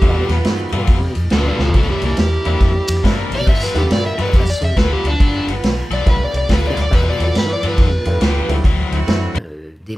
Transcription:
Already playing: G4
0.02 E2 G3 A3 B3 D4 F4 A4, kick, ride
0.29 E2 B3 F4 B4, snare, ride
0.45 G2 G#3 A#3 C4 D#4 F#4, snare, ride
0.72 G2 G3 A3 B3 D4 F4 A4, ride
0.87 F2, kick, snare, ride
1.15 F2, ride
1.30 D2 G3 B3 D4 F4 A4 B4, snare, ride
1.48 D4 B4
1.59 D2 F4, snare
1.63 A4
1.69 floor tom
1.74 C2 C3 A#3 C4 D4 E4 A4, kick, ride
1.90 A#3 G4
2.02 C2 A#3 D4 E4 G4 A#4, ride
2.17 E2 G4, snare, ride
2.45 E2 C3 G3 A#3 C4 D4 E4, ride
2.60 F2, kick, snare, ride
2.88 F2, ride
3.03 G2 C3 G3 A#3 C4 D4 E4 A#4, kick, snare, ride
3.30 A1, ride
3.35 D5
3.47 G1 G3 B3 F4 A4 E5, kick, ride
3.63 B4
3.74 E2 G3 A3 B3 D4 F4 G4 A4, ride
3.91 G2 D5, snare, ride
4.06 E5
4.18 G2 G3 B3 F4 A4 B4, ride
4.33 F2 G4, kick, snare, ride
4.50 D5
4.61 F2 E5, ride
4.76 D2 G3 B3 F4 A4 B4, kick, snare, ride
4.93 G4
5.04 D2 D4, ride
5.20 G1 G3 B3 F4 A4, kick, ride
5.47 G1 B3 F4 B4, ride
5.63 B1, snare, ride
5.90 B1 G3 B3 F4 A4 D5, ride
6.06 C2 G3 A3 B3 D4 F4 B4, kick, snare, ride
6.24 D5
6.33 C2, ride
6.38 D5
6.49 D2 G3 B3 F4 A4, kick, snare, ride
6.53 B4
6.67 D5
6.77 D2, snare, ride
6.82 D5
6.92 E2 G3 B3 F4 A4 B4, kick, snare, ride
7.10 D5
7.19 E2 B3 F4 A4, ride
7.24 D5
7.35 G2 B4, snare, ride
7.53 D5
7.63 G2 G3 B3 F4 A4, ride
7.67 B4
7.78 F2, kick, snare, ride
8.05 F2 G3 A3 B3 D4 F4, ride
8.21 D2 G3 B3 F4 G4 A4, snare, ride
8.48 D2 F#3 A3 C4 D4 E4, ride
8.64 D2 D3 F#3 C4 E4, kick, snare, ride
8.92 D2 C4 E4 F#4, ride
9.07 F#2 F#3 A3 C4 D4 E4, snare, ride
9.35 F#2 E4, ride

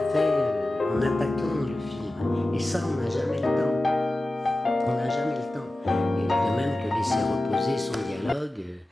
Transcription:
Already playing: F2 D#3 G#3 G4 G#4 C5 D#5 G5
0.16 G4 G#4 D#5
0.80 F4 G#4 C5
0.94 D2 C3
1.01 G#3 F4
2.19 G2 D#3 A#3 B3
2.24 F4
2.83 G4
2.98 A#4
3.14 B4
3.29 C#5
3.43 C3 A#3 D#4 G4 A#4 D#5
3.85 A#4 D#5 G5
4.45 G5
4.64 A#3 C4 A#4 D5 F5
5.08 A#4 D5 F5
5.85 G2 F3 A#3 A#4 C#5 G5
5.89 C#4
6.30 C#5 F5 A#5
6.91 A#5
7.06 C3 G3 A#3
7.11 E4 A#4 E5 G5
7.53 A#4 E5 G5
8.25 F2 D#3
8.29 F5

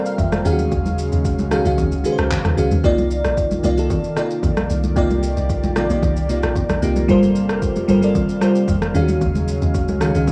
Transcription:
Already playing: C3 G3 A#3 F4 A4 A#4 C5 D5 F5 G5 A#5
0.06 F5, shaker
0.18 F1 E5, kick, low conga, shaker
0.32 D5, cross-stick, high conga, shaker
0.44 D#2 C#3 D#3 F#3 G#3 C#4 F4 G#4 F5, shaker
0.52 F#4
0.59 high conga, shaker
0.72 D#2, kick, shaker
0.86 high conga, shaker
0.98 shaker
1.12 D#2, shaker
1.25 kick, shaker
1.39 C#2, high conga, shaker
1.51 D#3 C#4 F#4 G#4 F5, cross-stick, high conga, shaker
1.64 C#2 D#3 C#4 F#4 G#4 F5, shaker
1.78 D#2, kick, low conga, shaker
1.92 C#2, shaker
2.04 D#3 C#4 F#4 G#4 B4, shaker
2.12 C5
2.18 C#2, cross-stick, shaker
2.31 kick, clap, low conga, shaker
2.45 D#2, cross-stick, high conga, shaker
2.57 C#2 D#3 C#4 F#4 G#4 F5, shaker
2.71 D#2, high conga, shaker
2.83 C2 C3 D#3 A#3 D#4 F4 D5, kick, shaker
2.98 high conga, shaker
3.11 shaker
3.25 A#1, cross-stick, shaker
3.37 kick, shaker
3.51 high conga, shaker
3.63 C2 C3 A#3 D#4 F4 D5, high conga, shaker
3.77 C3 A#3 D#4 F4 A4, shaker
3.90 kick, low conga, shaker
4.04 shaker
4.16 C3 A#3 D#4 F4 D5, cross-stick, shaker
4.31 shaker
4.43 A#1, kick, low conga, shaker
4.57 cross-stick, high conga, shaker
4.70 C2, shaker
4.84 high conga, shaker
4.96 C2 C3 A#3 D#4 F4 G4 D5, kick, shaker
5.11 high conga, shaker
5.23 shaker
5.37 C2, shaker
5.50 kick, shaker
5.63 A#1, high conga, shaker
5.75 C3 A#3 D#4 F4 D5, cross-stick, high conga, shaker
5.89 A#1 C3 A#3 D#4 F4 D5, shaker
6.03 C2, kick, low conga, shaker
6.17 shaker
6.29 C3 A#3 D#4 F4 D5, shaker
6.43 A#1, cross-stick, shaker
6.56 kick, low conga, shaker
6.70 A#1, cross-stick, high conga, shaker
6.82 C2 C3 A#3 D#4 F4 G4, shaker
6.96 high conga, shaker
7.08 G1 C3 G3 F4 A4 A#4 C5 F5, kick, shaker
7.23 high conga, shaker
7.36 shaker
7.49 F1, cross-stick, shaker
7.62 kick, shaker
7.76 high conga, shaker
7.88 G1 G3 F4 A4 A#4 C5, high conga, shaker
8.02 G3 F4 A4 A#4 D5, shaker
8.15 kick, low conga, shaker
8.29 shaker
8.41 G3 F4 A4 A#4 C5, cross-stick, shaker
8.55 shaker
8.68 F1, kick, low conga, shaker
8.82 cross-stick, high conga, shaker
8.94 D#2 C#3 D#3 F#3 G#3 C#4 F4 G#4 F5, shaker
9.02 F#4
9.08 high conga, shaker
9.21 D#2, kick, shaker
9.35 high conga, shaker
9.48 shaker
9.62 D#2, shaker
9.74 kick, shaker
9.88 C#2, high conga, shaker
10.00 D#3 C#4 F#4 G#4 F5, cross-stick, high conga, shaker
10.14 C#2 D#3 C#4 F#4 G#4 F5, shaker
10.27 D#2, kick, high tom, low conga, shaker

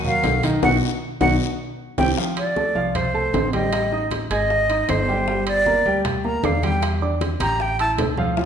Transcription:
Already playing: D#2
0.04 F#3 F#4 A#4 F5, high conga, low conga
0.23 B1, high bongo, low bongo, high conga, high timbale, low timbale, short guiro
0.43 D#3 D#4 D#5, high bongo, high conga, high timbale, short guiro
0.63 B1 B3 D#4 F#4 F#5, low bongo, high conga, high timbale, long guiro
1.21 B1 B3 D#4 F#4 F#5, low bongo, high conga, high timbale, long guiro
1.98 C2 C4 E4 G4 G5, low bongo, high conga, high timbale, long guiro
2.17 F3 F4 F5, high bongo, high conga
2.37 D5, high bongo, high conga, high timbale
2.56 A3 A4 A5, high bongo, high conga, low timbale
2.75 C2 F3 F4 F5, high bongo
2.95 C5, high bongo, high conga, low conga, high timbale
3.14 A3 A4 A5, high conga
3.33 A1 C4 C5 C6, high bongo, low bongo, high conga, high timbale, low timbale
3.53 G3 G4 D#5 G5, high bongo, high conga, high timbale
3.73 high bongo, high timbale
3.92 D#4 D#5 D#6, high bongo, high conga
4.11 high bongo, high conga, high timbale, low timbale
4.30 G#1 G#4 D#5 G#5 G#6, high bongo, high conga, high timbale
4.50 high bongo, high conga
4.69 D#4 D#5 D#6, high conga, high timbale
4.88 G1 C5, high bongo, low bongo, high conga, high timbale, low timbale
5.08 G3 G4 G5, high bongo, high conga
5.27 G3 G4 G5, high bongo, high conga
5.47 D5, high bongo, high conga, high timbale
5.66 A#3 A#4 A#5, high bongo, high conga, low timbale
5.85 D2 G3 G4 G5, high bongo
6.05 high bongo, high conga, low conga, high timbale
6.24 A#3 A#4 A#5, high conga
6.43 E2 D4 D5 F5 D6, high bongo, low bongo, high conga, high timbale, low timbale
6.63 G3 G4 G5, high bongo, high conga, high timbale
6.82 high bongo, high conga, high timbale
7.01 D4 D5 D6, high bongo, high conga
7.21 high bongo, high conga, high timbale, low timbale
7.40 A1 G4 G5 A#5 G6, high bongo, high conga, high timbale
7.60 G5, high bongo
7.79 E4 E5 A5 E6, high timbale
7.98 D2, high bongo, low bongo, low conga, high timbale, low timbale
8.17 F3 F4 F5, high bongo, low conga
8.37 F3 F4 F5, high bongo, high conga, long guiro

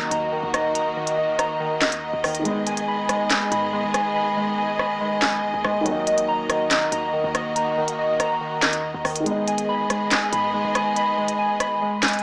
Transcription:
Already playing: D#3 F#3 A#3 D#4 F#4 D#5 A#5
0.11 D#2 A#5, closed hi-hat
0.32 D#3
0.43 D#2
0.54 D#5, cross-stick, closed hi-hat
0.75 A#5, closed hi-hat
0.97 D#3
1.07 closed hi-hat
1.18 D#5
1.28 F#2
1.39 A#5, cross-stick, closed hi-hat
1.50 D#2
1.60 D#3
1.81 D#2 D#5, snare, clap, closed hi-hat
1.92 closed hi-hat
2.13 D#2
2.24 D#2 D#3, cross-stick, open hi-hat
2.35 closed hi-hat
2.40 D#3 G#3
2.45 G#1 G#3 B3 G#4, closed hi-hat
2.50 D#4
2.67 G#5, closed hi-hat
2.77 closed hi-hat
2.88 B5
3.09 G#3, cross-stick, closed hi-hat
3.30 G#5, snare, clap, closed hi-hat
3.52 G#2 B5, closed hi-hat
3.73 G#3
3.84 G#1
3.94 G#5, cross-stick, closed hi-hat
4.15 B5
4.37 G#3
4.58 G#5
4.79 B5, cross-stick
5.01 G#3
5.22 B1 G#5, snare, clap
5.54 D#2
5.64 D#2 G#3, cross-stick
5.81 D#3 F#3
5.85 D#2 D#3 A#3 F#4, closed hi-hat
5.92 D#4
6.07 D#5, closed hi-hat
6.18 closed hi-hat
6.28 A#5
6.49 D#3, cross-stick, closed hi-hat
6.71 D#5, snare, clap, closed hi-hat
6.92 D#2 A#5, closed hi-hat
7.13 D#3
7.24 D#2
7.35 D#5, cross-stick, closed hi-hat
7.56 A#5, closed hi-hat
7.78 D#3
7.88 closed hi-hat
7.99 D#5
8.09 F#2
8.20 A#5, cross-stick, closed hi-hat
8.30 D#2
8.41 D#3
8.62 D#2 D#5, snare, clap, closed hi-hat
8.73 closed hi-hat
8.94 D#2
9.05 D#2 D#3, cross-stick, open hi-hat
9.16 closed hi-hat
9.20 D#3 G#3
9.26 G#1 D#3 G#3 B3 G#4 D#5, closed hi-hat
9.31 D#4
9.48 G#5, closed hi-hat
9.58 closed hi-hat
9.69 B5
9.90 G#3, cross-stick, closed hi-hat
10.11 G#5, snare, clap, closed hi-hat
10.33 G#2 B5, closed hi-hat
10.54 G#3
10.65 G#1
10.75 G#5, cross-stick, closed hi-hat
10.96 B5, closed hi-hat
11.18 G#3
11.28 closed hi-hat
11.39 G#5
11.60 B5, cross-stick, closed hi-hat
11.82 G#3
12.03 B1 G#5, snare, clap, closed hi-hat
12.08 closed hi-hat
12.13 closed hi-hat
12.19 closed hi-hat

